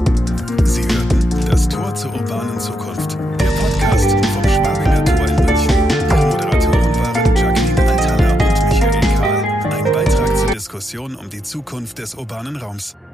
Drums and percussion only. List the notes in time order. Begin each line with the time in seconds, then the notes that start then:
0.06 kick, closed hi-hat
0.17 closed hi-hat
0.27 closed hi-hat
0.38 closed hi-hat
0.48 closed hi-hat
0.58 kick, closed hi-hat
0.69 closed hi-hat
0.76 closed hi-hat
0.83 closed hi-hat
0.89 snare, closed hi-hat
1.00 closed hi-hat
1.10 kick, closed hi-hat
1.21 closed hi-hat
1.31 closed hi-hat
1.42 closed hi-hat
1.52 kick
1.63 closed hi-hat
3.40 kick, closed hi-hat, crash
3.50 closed hi-hat
3.61 closed hi-hat
3.71 closed hi-hat
3.81 closed hi-hat
3.92 kick, closed hi-hat
4.03 closed hi-hat
4.23 snare, closed hi-hat
4.33 closed hi-hat
4.44 kick, closed hi-hat
4.54 closed hi-hat
4.65 closed hi-hat
4.75 closed hi-hat
4.86 kick
4.96 closed hi-hat
5.06 kick, closed hi-hat
5.17 closed hi-hat
5.27 closed hi-hat
5.38 kick, closed hi-hat
5.48 closed hi-hat
5.59 closed hi-hat
5.69 kick, snare, open hi-hat
5.90 snare, closed hi-hat
6.00 closed hi-hat
6.10 kick, closed hi-hat
6.21 closed hi-hat
6.31 closed hi-hat
6.42 closed hi-hat
6.52 kick
6.63 closed hi-hat
6.73 kick, closed hi-hat
6.84 closed hi-hat
6.94 closed hi-hat
7.05 closed hi-hat
7.15 closed hi-hat
7.25 kick, closed hi-hat
7.36 closed hi-hat
7.56 snare, closed hi-hat
7.67 closed hi-hat
7.77 kick, closed hi-hat
7.88 closed hi-hat
7.98 closed hi-hat
8.08 closed hi-hat
8.19 kick
8.29 closed hi-hat
8.40 kick, closed hi-hat
8.50 closed hi-hat
8.61 closed hi-hat
8.71 kick, closed hi-hat
8.81 closed hi-hat
8.92 closed hi-hat
9.02 kick, snare, closed hi-hat, open hi-hat
9.09 closed hi-hat
9.16 closed hi-hat
10.06 kick, closed hi-hat
10.17 closed hi-hat
10.27 closed hi-hat
10.38 closed hi-hat
10.48 closed hi-hat